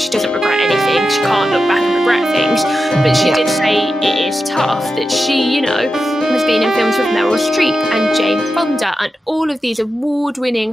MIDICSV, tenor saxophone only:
0, 0, Header, 1, 2, 480
1, 0, Start_track
1, 0, Tempo, 552486
1, 604, Time_signature, 4, 2, 24, 8
1, 7672, End_track
2, 0, Start_track
2, 0, Title_t, "Tenor saxophone"
2, 0, Program_c, 0, 66
2, 368, Note_on_c, 0, 68, 106
2, 618, Note_on_c, 0, 67, 122
2, 631, Note_off_c, 0, 68, 0
2, 845, Note_on_c, 0, 68, 106
2, 858, Note_off_c, 0, 67, 0
2, 1090, Note_on_c, 0, 67, 110
2, 1103, Note_off_c, 0, 68, 0
2, 1323, Note_on_c, 0, 65, 106
2, 1336, Note_off_c, 0, 67, 0
2, 1937, Note_on_c, 0, 63, 101
2, 1950, Note_off_c, 0, 65, 0
2, 2292, Note_off_c, 0, 63, 0
2, 2297, Note_on_c, 0, 63, 89
2, 3697, Note_off_c, 0, 63, 0
2, 5159, Note_on_c, 0, 62, 90
2, 5396, Note_on_c, 0, 63, 107
2, 5409, Note_off_c, 0, 62, 0
2, 5771, Note_on_c, 0, 67, 117
2, 5784, Note_off_c, 0, 63, 0
2, 6131, Note_on_c, 0, 65, 100
2, 6144, Note_off_c, 0, 67, 0
2, 6360, Note_off_c, 0, 65, 0
2, 6365, Note_on_c, 0, 63, 100
2, 7672, Note_off_c, 0, 63, 0
2, 7672, End_track
0, 0, End_of_file